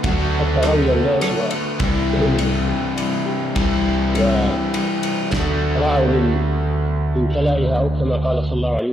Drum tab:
RD |x-x-xx|x-x-x-|x-x-xx|------|
SD |--r-r-|------|------|o-----|
BD |o-----|o-----|o-----|o-----|

RD |------|
SD |------|
BD |------|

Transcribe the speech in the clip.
حتى روي الناس و ورعوا من من كلائها أو كما قال صلى الله عليه